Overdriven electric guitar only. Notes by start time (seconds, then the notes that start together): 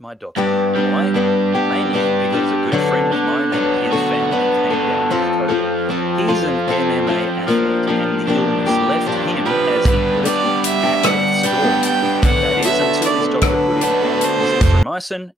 0.36 G2
0.75 G3
1.15 D4
1.55 G4
1.94 D4
2.34 G3
2.73 D3
3.12 D3
3.52 B3
3.92 F#4
4.32 B3
4.71 D3
5.11 F2
5.50 F3
5.90 C4
6.29 F4
6.68 C4
7.08 F3
7.48 F3
7.88 F3
8.27 D4
8.68 G4
9.07 D4
9.46 F3
9.86 G3 B3 D4 B4
11.44 G3 B3 D4 B4
12.23 D3 D4 F#4 A4
13.81 D3 D4 F#4 A4
14.61 F3 A3 C4 F4 A4